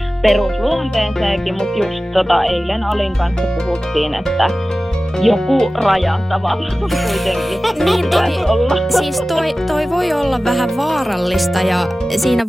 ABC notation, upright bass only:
X:1
M:4/4
L:1/8
Q:1/4=136
K:Bbm
V:1 name="Upright bass" clef=bass
F,,,3 C,,3 B,,,2- | B,,,3 D,,3 B,,,2- | B,,,3 F,,3 E,,2- | E,,3 G,,3 B,,,2- |
B,,,3 F,,3 E,,2- | E,,3 B,,,3 B,,,2- | B,,,3 F,,3 E,,2 |]